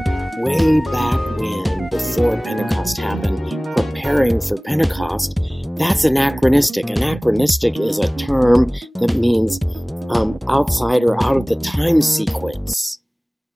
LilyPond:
<<
  \new Staff \with { instrumentName = "Flute" } { \time 4/4 \key fis \major \tempo 4 = 113 fis''8. ais''8. dis'''4 c'''8 a''16 f''16 ees''8 | fis''8 gis''4 r2 r8 | r1 | r1 |
r1 | r1 | }
  \new Staff \with { instrumentName = "Analog polysynth" } { \time 4/4 \key fis \major <cis' eis' gis' ais'>16 r8 <gis' ais'>16 <cis' eis' gis' ais'>16 r16 <cis' eis' gis' cis''>16 r16 <ees' g' a' c''>8 r4 <ees' g' a' c''>8 | <d' fis' gis' b'>4~ <d' fis' gis' b'>16 r16 <cis' eis' fis' ais'>4~ <cis' eis' fis' ais'>16 r16 <cis' eis' fis' cis''>16 r16 <cis' eis' fis' ais'>16 r16 | r1 | r1 |
r1 | r1 | }
  \new Staff \with { instrumentName = "Horn section" } { \time 4/4 \key fis \major r1 | r2 r8. <fis dis' ais'>16 r8 <fis dis' ais'>8 | r1 | r1 |
r1 | r1 | }
  \new Staff \with { instrumentName = "Clean electric guitar" } { \time 4/4 \key fis \major fis'16 r16 dis'16 r8 cis'16 r16 cis'16 r16 ees'16 r16 ees'16 r16 c'16 r16 c'16 | r8 ais16 gis16 r16 fis16 r16 fis16 r8 ais16 dis'16 r16 cis'16 r16 ais16 | fis'16 r16 dis'16 r8 cis'16 r16 cis'16 r16 dis'16 r16 dis'16 r16 c'16 r16 c'16 | r8 ais16 gis16 r16 fis16 r16 fis16 r8 ais16 dis'16 r16 cis'16 r16 ais16 |
fis'16 r16 dis'16 r8 cis'16 r16 cis'16 r16 dis'16 r16 dis'16 r16 c'16 r16 c'16 | r8 ais16 gis16 r16 fis16 r16 fis16 r8 ais16 dis'16 r16 cis'16 r16 ais16 | }
  \new Staff \with { instrumentName = "Analog synth bass" } { \clef bass \time 4/4 \key fis \major fis,,8 r16 fis,16 fis,,8 fis,,8 f,,16 f,,16 f,8 f,,8 b,,8 | ais,,8 r16 ais,16 ais,,8 dis,8 r16 dis,16 dis8 dis,8 g,,8 | fis,,8 r16 fis,16 fis,,8 fis,,8 f,,16 f,,16 f,8 f,,8 b,,8 | ais,,8 r16 ais,16 ais,,8 dis,8 r16 dis,16 dis8 dis,8 g,,8 |
fis,,8 r16 fis,16 fis,,8 fis,,8 f,,16 f,,16 f,8 f,,8 b,,8 | ais,,8 r16 ais,16 ais,,8 dis,8 r16 dis,16 dis8 dis,8 g,,8 | }
  \new DrumStaff \with { instrumentName = "Drums" } \drummode { \time 4/4 <hh bd>16 hh16 hh16 hh16 <hh bd sn>8 hh16 hh16 <hh bd>8 hh16 hh16 <hh bd sn>8 hho16 hh16 | <hh bd>16 hh16 hh16 hh16 <hh bd sn>16 hh16 hh16 hh16 <hh bd>16 hh16 hh16 hh16 <hh bd sn>16 hh16 hho16 hh16 | <hh bd>16 hh16 hh16 hh16 <hh bd sn>8 hh16 hh16 <hh bd>8 hh16 hh16 <hh bd sn>8 hh16 hh16 | <hh bd>16 hh16 hh16 hh16 <hh bd sn>8 hh16 hh16 <hh bd>8 hh16 hh16 <hh bd sn>8 hh16 hh16 |
<hh bd>16 hh16 hh16 hh16 <hh bd sn>8 hh16 hh16 <hh bd>8 hh16 hh16 <hh bd sn>8 hh16 hh16 | <hh bd>16 hh16 hh16 hh16 <hh bd sn>16 hh16 hh16 hh16 <hh bd>16 hh16 hh16 hh16 <hh bd sn>16 hh16 hh16 hh16 | }
>>